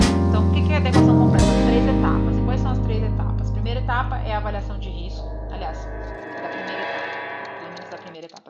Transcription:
0.00 1.35 F2 medium
0.00 0.83 G3 medium
0.00 0.83 A#3 soft
0.00 0.83 C#4 soft
0.00 0.83 F4 medium
0.00 1.35 A#4 soft
0.00 1.35 C#5 soft
0.00 0.88 G5 medium
0.00 snare soft
0.00 hi-hat pedal soft
0.92 1.25 G#2 medium
0.92 1.36 C3 medium
0.92 1.36 G3 medium
0.92 1.36 A#3 soft
0.92 1.36 D#4 medium
0.92 snare soft
1.27 6.02 G#2 medium
1.34 6.09 D#3 soft
1.38 6.09 G#1 medium
1.38 6.15 G3 soft
1.38 6.13 D#5 medium
1.38 kick soft
1.38 crash medium
1.46 6.21 A#3 soft
1.52 6.27 C4 medium
2.38 cymbal swell soft

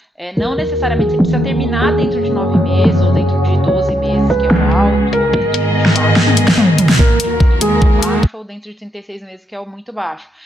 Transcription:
0.37 2.01 D#2 medium
0.37 2.01 D#3 medium
0.37 3.65 A#3 medium
0.37 2.01 F#4 medium
0.37 0.91 A#4 medium
0.37 2.01 A#4 medium
0.37 kick loud
0.58 kick medium
0.58 closed hi-hat medium
0.99 1.74 G#4 medium
0.99 kick medium
0.99 closed hi-hat medium
1.20 snare loud
1.40 closed hi-hat medium
1.82 3.60 G#4 medium
1.82 closed hi-hat medium
2.02 3.66 F#2 medium
2.02 5.30 C#3 medium
2.02 5.30 F#4 medium
2.02 3.66 C#5 medium
2.02 kick loud
2.23 closed hi-hat medium
2.55 snare soft
2.65 closed hi-hat medium
2.85 snare loud
3.06 closed hi-hat medium
3.17 kick medium
3.47 closed hi-hat medium
3.68 5.32 C#2 medium
3.68 5.32 G#3 medium
3.68 5.32 G#4 medium
3.68 4.22 C#5 medium
3.68 kick loud
3.89 kick medium
3.89 closed hi-hat medium
4.30 5.05 B4 medium
4.30 kick loud
4.30 closed hi-hat medium
4.51 snare loud
4.71 closed hi-hat medium
5.13 6.91 A#4 medium
5.13 closed hi-hat medium
5.33 6.97 G#2 medium
5.33 6.97 D#3 medium
5.33 6.97 B3 medium
5.33 6.97 G#4 medium
5.33 6.97 D#5 medium
5.33 kick loud
5.54 closed hi-hat medium
5.86 snare soft
5.96 closed hi-hat medium
6.16 snare medium
6.27 high tom medium
6.37 closed hi-hat medium
6.48 kick loud
6.48 snare medium
6.58 mid tom medium
6.78 closed hi-hat medium
6.78 mid tom medium
6.89 snare medium
6.99 8.28 D#2 medium
6.99 8.28 D#3 medium
6.99 8.28 A#3 medium
6.99 7.53 A#3 medium
6.99 8.28 F#4 medium
6.99 8.28 A#4 medium
6.99 7.53 A#4 medium
6.99 kick medium
7.20 closed hi-hat medium
7.40 kick medium
7.61 8.28 G#3 medium
7.61 8.28 G#4 medium
7.61 closed hi-hat medium
7.82 kick medium
8.03 closed hi-hat medium
8.23 kick medium

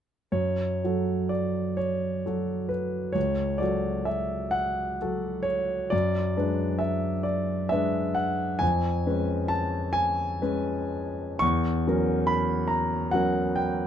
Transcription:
0.32 0.80 F#2 soft
0.32 1.30 C#5 medium
0.84 2.22 F#3 soft
0.84 2.22 F#4 soft
0.84 2.23 A4 soft
1.29 1.78 D5 soft
1.77 2.69 C#5 medium
2.26 3.12 F#3 soft
2.26 3.12 F#4 soft
2.26 3.12 A4 soft
2.69 3.15 B4 soft
3.12 3.59 C#2 soft
3.12 3.59 C#5 medium
3.58 4.97 F#3 soft
3.58 4.97 F#4 soft
3.58 4.98 A4 soft
3.58 4.06 D5 medium
4.05 4.53 E5 medium
4.51 5.46 F#5 medium
5.01 5.89 F#3 soft
5.01 5.89 F#4 soft
5.01 5.89 A4 soft
5.43 5.90 C#5 medium
5.90 6.36 F#2 medium
5.90 6.81 D5 medium
6.36 7.67 G#3 soft
6.36 7.68 D4 soft
6.36 7.68 B4 soft
6.79 7.25 E5 medium
7.23 7.70 D5 medium
7.69 8.58 G#3 soft
7.69 8.58 D4 soft
7.69 8.58 B4 soft
7.69 8.15 E5 medium
8.15 8.61 F#5 medium
8.59 9.05 F2 medium
8.59 9.50 G#5 medium
9.06 10.39 G#3 soft
9.06 10.39 C#4 soft
9.06 10.40 B4 soft
9.48 9.95 A5 medium
9.93 11.40 G#5 medium
10.42 11.37 G#3 soft
10.42 11.38 C#4 soft
10.42 11.37 B4 soft
11.39 11.86 E2 medium
11.39 12.28 C#6 medium
11.87 13.10 F#3 soft
11.87 13.10 C#4 soft
11.87 13.10 A#4 soft
12.27 12.70 B5 medium
12.68 13.12 A#5 medium
13.11 13.87 F#3 soft
13.11 13.87 C#4 soft
13.11 13.87 A#4 soft
13.11 13.57 F#5 medium
13.56 13.87 G5 medium

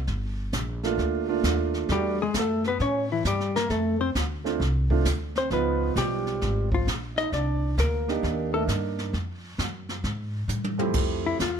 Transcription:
0.07 0.51 G1 medium
0.07 brush sweep soft
0.07 kick soft
0.07 snare soft
0.53 0.97 A#1 medium
0.53 kick soft
0.53 snare medium
0.53 hi-hat pedal medium
0.83 1.25 A3 medium
0.83 1.26 A#3 medium
0.83 1.26 D4 medium
0.83 1.26 F4 medium
0.83 snare soft
0.98 1.42 D2 medium
0.98 brush sweep soft
0.98 kick soft
0.98 snare soft
1.28 1.85 A3 medium
1.28 1.85 A#3 medium
1.28 1.86 D4 medium
1.28 1.86 F4 medium
1.43 1.87 D#2 medium
1.43 kick soft
1.43 snare medium
1.43 hi-hat pedal medium
1.74 snare soft
1.89 2.33 E2 medium
1.89 2.16 G3 medium
1.89 2.18 G3 medium
1.89 2.19 G3 medium
1.89 2.16 A3 medium
1.89 2.16 D4 medium
1.89 2.16 F#4 medium
1.89 2.19 G4 medium
1.89 brush sweep soft
1.89 kick soft
1.89 snare soft
2.21 2.34 G#3 medium
2.21 2.36 G#3 medium
2.21 2.35 G#4 medium
2.34 2.78 F#2 medium
2.34 2.62 A3 medium
2.34 kick soft
2.34 snare medium
2.34 hi-hat pedal medium
2.39 2.66 A3 medium
2.39 2.66 A4 medium
2.64 2.79 B3 medium
2.64 2.81 B4 medium
2.64 snare soft
2.69 2.81 B3 medium
2.80 3.23 A2 medium
2.80 3.08 C#4 medium
2.80 3.10 C#4 medium
2.80 3.10 C#5 medium
2.80 brush sweep soft
2.80 kick soft
2.80 snare soft
3.10 3.24 E3 medium
3.10 3.26 E3 soft
3.10 3.25 E4 medium
3.25 3.69 G2 medium
3.25 3.53 G3 medium
3.25 3.55 G3 medium
3.25 3.55 G4 medium
3.25 kick soft
3.25 snare medium
3.25 hi-hat pedal medium
3.40 snare soft
3.55 3.69 A#3 medium
3.55 3.71 A#3 medium
3.55 3.70 A#4 medium
3.55 snare soft
3.69 4.14 F2 medium
3.69 3.97 A3 medium
3.69 4.00 A3 medium
3.69 3.99 A4 medium
3.69 brush sweep soft
3.69 kick soft
3.69 snare soft
3.99 4.14 C4 medium
3.99 4.10 C4 medium
3.99 4.10 C5 medium
4.15 4.59 D2 medium
4.15 kick soft
4.15 snare medium
4.15 hi-hat pedal medium
4.44 4.58 A3 medium
4.44 4.59 C4 medium
4.44 4.59 D4 medium
4.44 4.59 F4 medium
4.44 snare soft
4.60 5.04 C2 medium
4.60 brush sweep soft
4.60 kick soft
4.60 snare soft
4.90 5.04 A3 medium
4.90 5.04 C4 medium
4.90 5.05 D4 medium
4.90 5.05 F4 medium
4.90 kick soft
5.05 5.49 D2 medium
5.05 kick soft
5.05 snare medium
5.05 hi-hat pedal medium
5.35 5.50 C4 medium
5.35 5.52 C5 medium
5.35 snare soft
5.50 5.95 C#2 medium
5.50 6.78 F3 medium
5.50 6.78 B3 medium
5.50 5.94 B3 medium
5.50 6.78 D#4 medium
5.50 6.78 F4 medium
5.50 5.94 B4 medium
5.50 brush sweep soft
5.50 kick soft
5.50 snare soft
5.96 6.40 B1 medium
5.96 6.68 G3 medium
5.96 6.69 G4 medium
5.96 kick soft
5.96 snare medium
5.96 hi-hat pedal soft
6.27 snare soft
6.41 6.86 G#1 medium
6.41 brush sweep soft
6.41 kick soft
6.41 snare soft
6.72 6.86 F3 medium
6.72 6.88 F4 medium
6.72 kick soft
6.87 7.31 A#1 medium
6.87 kick soft
6.87 snare medium
6.87 hi-hat pedal soft
7.17 7.31 D#4 medium
7.17 7.32 D#5 loud
7.17 snare soft
7.32 7.76 C2 medium
7.32 7.76 D4 medium
7.32 7.75 D5 medium
7.32 brush sweep soft
7.32 kick soft
7.32 snare soft
7.78 8.22 D2 medium
7.78 8.50 A#3 medium
7.78 8.50 A#4 medium
7.78 kick soft
7.78 snare medium
7.78 hi-hat pedal medium
8.08 8.50 A#3 medium
8.08 8.50 D4 medium
8.08 8.51 D#4 medium
8.08 8.51 G4 medium
8.08 snare soft
8.23 8.67 D#2 medium
8.23 brush sweep soft
8.23 kick soft
8.23 snare soft
8.52 8.68 A3 medium
8.52 9.10 A#3 medium
8.52 9.11 D4 medium
8.52 9.11 D#4 medium
8.52 8.63 A4 medium
8.52 9.11 A#4 medium
8.68 9.12 G2 medium
8.68 kick soft
8.68 snare medium
8.68 hi-hat pedal soft
8.99 snare soft
9.13 9.57 F2 medium
9.13 brush sweep soft
9.13 kick soft
9.13 snare soft
9.58 10.03 F#2 medium
9.58 kick soft
9.58 snare medium
9.58 hi-hat pedal medium
9.89 snare soft
10.04 10.47 G#2 medium
10.04 brush sweep soft
10.04 kick soft
10.04 snare soft
10.48 10.93 A2 medium
10.48 hi-hat pedal medium
10.48 high tom soft
10.64 high tom medium
10.78 11.36 F2 medium
10.78 11.37 A3 medium
10.78 11.37 C4 medium
10.78 11.37 E4 medium
10.78 11.37 G4 medium
10.78 floor tom medium
10.94 11.38 F2 medium
10.94 brush sweep soft
10.94 kick medium
10.94 snare soft
10.94 crash medium
11.26 11.41 E4 medium
11.39 11.59 E2 medium
11.39 11.59 F4 medium
11.39 kick soft
11.39 snare medium
11.39 hi-hat pedal medium

